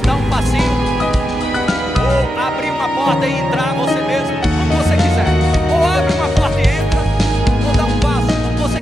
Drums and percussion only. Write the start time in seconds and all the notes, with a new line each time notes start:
0.04 kick, closed hi-hat
0.18 closed hi-hat
0.32 closed hi-hat
0.45 closed hi-hat
0.59 snare
0.86 closed hi-hat
1.00 closed hi-hat
1.13 kick, closed hi-hat
1.28 snare
1.41 closed hi-hat
1.55 closed hi-hat
1.68 snare
1.96 kick, closed hi-hat
2.10 closed hi-hat
4.44 kick, crash
4.72 hi-hat pedal, open hi-hat
4.86 open hi-hat
4.99 snare, hi-hat pedal, open hi-hat
5.13 hi-hat pedal, open hi-hat
5.27 hi-hat pedal, open hi-hat
5.41 hi-hat pedal, open hi-hat
5.54 kick, hi-hat pedal, open hi-hat
5.68 hi-hat pedal
5.82 hi-hat pedal, open hi-hat
5.95 open hi-hat
6.09 snare, hi-hat pedal, open hi-hat
6.23 hi-hat pedal, open hi-hat
6.37 kick, hi-hat pedal, open hi-hat
6.51 hi-hat pedal, open hi-hat
6.64 kick, hi-hat pedal, open hi-hat
6.79 hi-hat pedal
6.92 kick, hi-hat pedal, open hi-hat
7.06 open hi-hat
7.20 snare, hi-hat pedal, open hi-hat
7.33 hi-hat pedal, open hi-hat
7.47 kick, hi-hat pedal, open hi-hat
7.61 hi-hat pedal, open hi-hat
7.74 kick, hi-hat pedal, open hi-hat
7.88 snare, hi-hat pedal
8.02 kick, hi-hat pedal, open hi-hat
8.15 open hi-hat
8.29 snare, hi-hat pedal, open hi-hat
8.43 hi-hat pedal
8.57 hi-hat pedal, open hi-hat
8.70 open hi-hat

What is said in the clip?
dar um passinho, ou abrir uma porta e entrar você mesmo, como você quiser. Ou abre uma porta e entra, ou dá um passo, como você